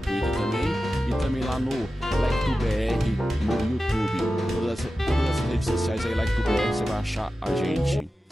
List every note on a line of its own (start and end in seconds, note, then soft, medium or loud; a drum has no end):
0.02 0.31 A#2 medium
0.02 ride medium
0.07 0.38 G4 medium
0.21 0.60 G3 medium
0.21 0.60 C4 medium
0.21 0.61 F4 medium
0.21 0.61 A#4 medium
0.21 kick medium
0.32 0.61 A2 medium
0.32 hi-hat pedal medium
0.32 ride medium
0.36 0.53 C5 medium
0.52 0.67 A4 medium
0.52 ride soft
0.61 0.91 G2 medium
0.61 ride medium
0.66 1.13 A#4 medium
0.73 snare soft
0.83 snare soft
0.92 1.21 C2 medium
0.92 hi-hat pedal medium
0.92 ride medium
1.11 1.21 A3 medium
1.11 1.21 D4 medium
1.11 1.21 G4 medium
1.11 1.22 C5 medium
1.11 ride soft
1.22 1.51 A#1 medium
1.22 ride medium
1.41 snare medium
1.51 1.69 A1 medium
1.51 hi-hat pedal medium
1.51 ride medium
1.70 muted upright bass stroke soft
1.70 snare soft
1.70 ride medium
1.82 2.10 G1 medium
2.01 2.15 F4 medium
2.01 snare soft
2.10 2.40 F1 medium
2.10 2.40 A3 medium
2.10 2.41 D4 medium
2.10 2.41 G4 medium
2.10 2.31 A#4 medium
2.10 2.42 C5 medium
2.10 hi-hat pedal medium
2.10 ride medium
2.30 2.58 C5 medium
2.30 snare medium
2.30 ride soft
2.40 2.69 G1 medium
2.40 ride medium
2.59 snare soft
2.70 2.99 A1 medium
2.70 hi-hat pedal soft
2.70 ride medium
2.88 2.99 E3 medium
2.88 2.99 A3 medium
2.88 2.99 D4 medium
2.88 3.00 G4 medium
2.88 ride soft
3.00 3.29 C2 medium
3.00 ride medium
3.18 3.29 G3 medium
3.18 3.29 C4 medium
3.18 3.29 F4 medium
3.18 3.29 A#4 medium
3.29 3.58 D2 medium
3.29 hi-hat pedal medium
3.29 ride medium
3.40 snare soft
3.48 3.58 E3 medium
3.48 3.59 A3 medium
3.48 3.59 D4 medium
3.48 3.59 G4 medium
3.48 snare soft
3.59 3.88 E2 medium
3.59 ride medium
3.80 3.94 G4 medium
3.88 4.18 A2 medium
3.88 4.20 A4 medium
3.88 hi-hat pedal medium
3.88 ride medium
4.08 ride soft
4.18 4.47 G2 medium
4.18 4.63 F3 medium
4.18 4.64 A#3 medium
4.18 4.64 E4 medium
4.18 4.64 A4 medium
4.18 ride medium
4.37 snare soft
4.48 4.77 F2 medium
4.48 hi-hat pedal medium
4.48 ride medium
4.78 5.06 E2 medium
4.78 snare soft
4.78 ride medium
4.97 5.12 G4 medium
4.97 kick medium
5.07 5.36 D2 medium
5.07 5.52 E3 medium
5.07 5.53 A3 medium
5.07 5.53 D4 medium
5.07 5.53 G4 medium
5.07 5.39 A4 medium
5.07 hi-hat pedal medium
5.07 ride medium
5.26 ride soft
5.37 5.66 C2 medium
5.37 snare soft
5.37 ride medium
5.56 kick medium
5.66 5.96 F2 medium
5.66 5.84 F3 medium
5.66 5.84 A#3 medium
5.66 5.84 E4 medium
5.66 5.85 A4 medium
5.66 hi-hat pedal medium
5.66 ride medium
5.97 6.25 E2 medium
5.97 6.49 B4 medium
5.97 snare soft
5.97 ride medium
6.16 kick medium
6.26 6.55 A1 medium
6.26 hi-hat pedal soft
6.26 ride medium
6.45 6.84 G#3 medium
6.45 6.84 B3 medium
6.45 6.84 D4 medium
6.45 6.85 F4 medium
6.45 6.58 A4 loud
6.45 ride soft
6.56 6.85 B1 medium
6.56 6.69 G#4 medium
6.56 ride medium
6.86 7.15 G#1 medium
6.86 hi-hat pedal medium
6.86 ride medium
7.16 7.45 A1 medium
7.16 ride medium
7.46 7.75 B1 medium
7.46 7.66 C#3 medium
7.46 7.63 F#3 medium
7.46 7.63 B3 medium
7.46 7.64 E4 medium
7.46 7.64 G#4 medium
7.46 hi-hat pedal soft
7.46 ride medium
7.64 7.77 D#3 medium
7.64 ride soft
7.76 8.00 C#2 medium
7.76 7.95 E3 medium
7.76 ride medium
7.93 8.00 G#3 medium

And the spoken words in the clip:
Twitter também, e também lá no LectuBR no YouTube. Todas, essa- todas essas redes sociais aí, LectuBR, você vai achar a gente.